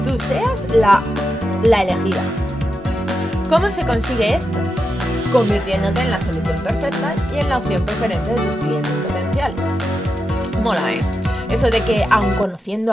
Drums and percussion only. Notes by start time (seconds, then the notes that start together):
0.09 kick, closed hi-hat
0.21 clap, closed hi-hat
0.33 closed hi-hat
0.45 kick, closed hi-hat
0.57 closed hi-hat
0.69 closed hi-hat
0.81 closed hi-hat
0.93 closed hi-hat
1.05 closed hi-hat
1.17 clap, closed hi-hat
1.29 closed hi-hat
1.41 closed hi-hat
1.53 closed hi-hat
1.65 kick, closed hi-hat
1.77 closed hi-hat
1.90 closed hi-hat
2.01 closed hi-hat
2.13 clap, closed hi-hat
2.25 closed hi-hat
2.37 kick, closed hi-hat
2.49 closed hi-hat
2.61 kick, closed hi-hat
2.73 closed hi-hat
2.85 kick, closed hi-hat
2.97 closed hi-hat
3.09 clap, closed hi-hat
3.21 closed hi-hat
3.33 kick, closed hi-hat
3.45 closed hi-hat
3.57 kick, closed hi-hat
3.69 closed hi-hat
3.82 closed hi-hat
3.93 kick, closed hi-hat
4.05 clap, closed hi-hat
4.17 closed hi-hat
4.29 kick, closed hi-hat
4.41 closed hi-hat
4.53 closed hi-hat
4.65 closed hi-hat
4.77 kick, closed hi-hat
4.89 closed hi-hat
5.01 clap, closed hi-hat
5.13 closed hi-hat
5.25 open hi-hat
5.37 closed hi-hat
5.49 kick, closed hi-hat, crash, tambourine
5.61 closed hi-hat
5.73 closed hi-hat, tambourine
5.85 closed hi-hat
5.97 clap, closed hi-hat, tambourine
6.09 closed hi-hat
6.21 kick, closed hi-hat, tambourine
6.33 closed hi-hat, tambourine
6.45 kick, closed hi-hat, tambourine
6.57 closed hi-hat, tambourine
6.69 kick, closed hi-hat, tambourine
6.81 closed hi-hat, tambourine
6.93 clap, closed hi-hat, tambourine
7.05 closed hi-hat
7.17 kick, open hi-hat, tambourine
7.29 closed hi-hat
7.41 kick, closed hi-hat, tambourine
7.53 closed hi-hat
7.65 closed hi-hat, tambourine
7.77 kick, closed hi-hat, tambourine
7.89 clap, closed hi-hat, tambourine
8.01 closed hi-hat
8.13 kick, closed hi-hat, tambourine
8.25 closed hi-hat, tambourine
8.37 closed hi-hat, tambourine
8.49 closed hi-hat
8.61 closed hi-hat, tambourine
8.73 closed hi-hat
8.85 clap, closed hi-hat, tambourine
8.97 closed hi-hat
9.09 open hi-hat, tambourine
9.21 closed hi-hat
9.33 kick, closed hi-hat, tambourine
9.45 closed hi-hat
9.57 closed hi-hat, tambourine
9.69 closed hi-hat
9.81 clap, closed hi-hat, tambourine
9.93 closed hi-hat
10.05 kick, closed hi-hat, tambourine
10.17 closed hi-hat
10.29 kick, closed hi-hat, tambourine
10.41 closed hi-hat, tambourine
10.53 kick, closed hi-hat, tambourine
10.65 closed hi-hat
10.77 clap, closed hi-hat, tambourine
10.89 closed hi-hat
11.01 kick, open hi-hat, tambourine
11.13 closed hi-hat
11.25 kick, closed hi-hat, tambourine
11.37 closed hi-hat
11.49 closed hi-hat, tambourine
11.61 kick, closed hi-hat
11.73 clap, closed hi-hat, tambourine
11.85 closed hi-hat
11.97 kick, closed hi-hat, tambourine
12.09 closed hi-hat
12.21 closed hi-hat, tambourine
12.33 closed hi-hat, tambourine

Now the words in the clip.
tú seas la, la elegida. ¿Cómo se consigue esto? Convirtiéndote en la solución perfecta y en la opción preferente de tus clientes potenciales. Mola, ¿eh? Eso de que aun conociendo